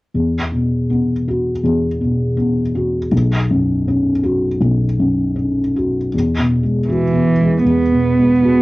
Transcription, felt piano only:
0.14 1.61 E2 soft
0.52 1.13 B2 soft
0.90 1.50 B3 soft
1.28 1.87 F#4 soft
1.64 3.07 E2 soft
2.01 2.60 B2 soft
2.37 2.96 B3 soft
2.75 3.12 F#4 soft
3.12 4.56 B1 soft
3.51 4.09 F#2 soft
3.88 4.46 C#4 soft
4.23 4.83 F#4 soft
4.60 6.09 B1 soft
4.99 5.59 F#2 soft
5.36 5.98 C#4 soft
5.76 6.14 F#4 soft
6.14 7.62 E2 soft
6.39 6.79 B2 soft
6.63 7.04 G#3 soft
6.89 7.30 F#4 soft
7.13 7.55 B3 soft
7.40 7.81 G#3 soft
7.65 8.62 E2 soft
7.92 8.32 B2 soft
8.17 8.57 G#3 soft
8.43 8.62 F#4 soft

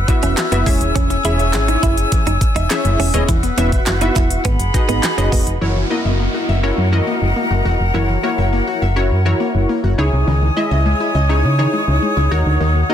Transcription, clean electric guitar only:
0.08 muted clean electric guitar stroke soft
0.23 0.35 C#4 medium
0.38 muted clean electric guitar stroke soft
0.52 0.64 B3 medium
0.67 0.79 G#3 medium
0.95 1.07 C#4 medium
1.10 muted clean electric guitar stroke soft
1.25 1.37 E4 medium
1.54 muted clean electric guitar stroke soft
1.68 1.80 D#4 medium
1.83 1.95 E4 medium
2.27 2.39 D#4 medium
2.42 muted clean electric guitar stroke soft
2.56 2.68 D#4 medium
2.71 muted clean electric guitar stroke soft
3.00 3.12 C#4 medium
3.14 3.26 B3 medium
3.29 3.41 E4 medium
3.43 muted clean electric guitar stroke soft
3.58 3.70 C#4 medium
3.87 muted clean electric guitar stroke soft
4.01 4.13 D#4 medium
4.16 4.28 E4 medium
4.45 4.57 B3 loud
4.74 muted clean electric guitar stroke soft
4.89 5.01 B3 medium
5.03 muted clean electric guitar stroke soft
5.18 5.30 C#4 medium
5.32 5.44 B3 medium

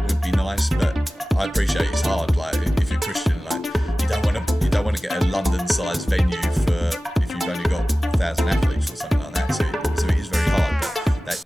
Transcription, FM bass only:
0.09 0.54 D2 loud
0.58 0.69 D2 medium
0.71 0.80 A1 loud
0.96 1.04 D2 medium
1.55 1.89 A1 loud
1.93 2.25 D2 loud
2.29 2.39 D2 loud
2.53 2.64 D2 medium
2.66 2.75 A1 loud
2.91 2.99 D2 medium
3.75 3.86 D2 medium
3.88 3.97 A1 medium
3.99 4.45 D2 loud
4.48 4.59 D2 medium
4.61 4.70 A1 loud
4.86 4.95 D2 medium
5.46 5.56 C2 medium
6.08 6.17 C2 loud
6.19 6.30 D2 loud
6.43 6.54 D2 medium
6.57 6.65 A1 loud
6.81 6.90 D2 medium
7.65 7.76 D2 medium
7.79 7.87 A1 medium
7.89 8.35 D2 loud
8.38 8.49 D2 medium
8.52 8.60 A1 loud
8.76 8.85 D2 medium
9.36 9.47 C2 medium
9.85 9.95 D2 medium
9.98 10.07 D2 medium
10.09 10.20 D2 loud
10.33 10.44 D2 medium
10.47 10.56 A1 loud
10.71 10.80 D2 medium

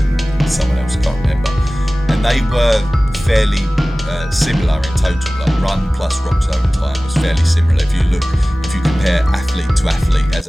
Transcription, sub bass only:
0.00 0.60 G1 loud
0.61 1.02 B1 loud
1.03 1.23 F1 loud
1.25 2.13 G1 loud
2.13 2.38 F#1 loud
2.38 2.50 F1 loud
2.51 3.34 G1 loud
3.36 3.77 G1 loud
3.78 4.61 F1 loud
4.63 5.88 C2 loud
5.89 6.48 C2 medium
6.48 6.72 B1 medium
6.74 7.18 C2 loud
7.18 7.36 B1 loud
7.37 7.78 E2 loud
7.79 7.99 G1 loud
8.01 8.89 C2 loud
8.89 9.14 B1 loud
9.14 9.26 A#1 loud
9.27 10.10 C2 loud
10.12 10.40 G1 loud

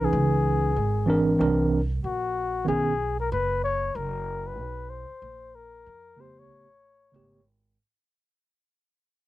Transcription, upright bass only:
0.13 0.73 C#2 medium
0.76 1.37 G#1 medium
1.41 2.01 C2 loud
2.04 2.64 A#1 medium
2.68 3.28 B1 medium
3.32 3.92 F#1 loud
3.95 4.59 F#1 medium
4.59 5.08 B1 medium
5.10 muted upright bass stroke soft
5.22 5.83 A#1 medium
5.86 6.50 F2 medium
6.50 7.11 A1 medium
7.14 7.75 G#1 medium

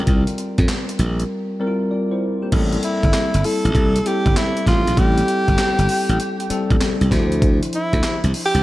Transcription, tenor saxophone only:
2.85 3.47 E4 medium
3.45 4.08 A4 loud
4.07 4.39 G4 medium
4.37 4.67 E4 medium
4.68 5.01 F4 medium
4.99 6.82 G4 loud
7.75 8.31 E4 medium
8.46 8.63 G4 loud

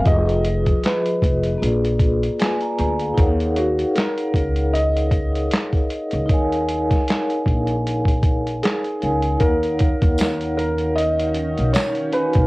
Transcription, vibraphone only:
0.02 1.57 F3 medium
0.02 1.58 F4 medium
0.02 1.59 G#4 medium
0.08 1.60 B4 medium
0.08 1.60 D#5 medium
1.58 3.13 A#3 medium
1.58 3.13 F4 medium
1.58 2.38 G#4 medium
1.64 2.39 B4 medium
1.64 2.40 D5 medium
2.40 2.61 B4 medium
2.40 2.60 G#5 medium
2.62 2.99 D5 medium
2.62 2.99 A#5 medium
3.01 3.38 G#4 soft
3.01 3.19 F5 medium
3.14 6.24 D#4 medium
3.14 6.25 A#4 medium
3.18 6.26 C#5 medium
3.18 6.27 F5 medium
3.18 6.27 F#5 medium
6.26 8.96 D#4 medium
6.26 8.97 A#4 medium
6.26 8.98 C#5 medium
6.32 8.99 F5 medium
6.32 9.00 G#5 medium
9.00 9.36 D#4 medium
9.00 9.39 A#4 medium
9.00 9.40 C#5 medium
9.00 9.41 F5 soft
9.00 9.42 G#5 medium
9.37 12.08 D#4 medium
9.37 12.09 A#4 medium
9.42 12.10 C#5 medium
9.42 12.11 F5 medium
9.42 12.12 F#5 medium
12.12 12.47 D#4 soft
12.12 12.47 F#4 soft
12.12 12.47 C#5 soft
12.12 12.47 F5 soft
12.12 12.47 G#5 medium

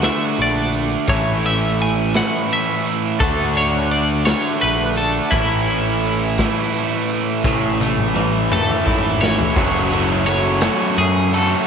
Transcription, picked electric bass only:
0.39 0.95 A#1 medium
1.08 2.20 A1 medium
3.20 4.32 D2 medium
4.63 5.19 A#1 medium
5.32 6.44 A1 medium
7.44 8.56 A1 loud
8.87 9.42 G#1 medium
9.57 10.68 F#1 medium
10.98 11.54 F#2 medium

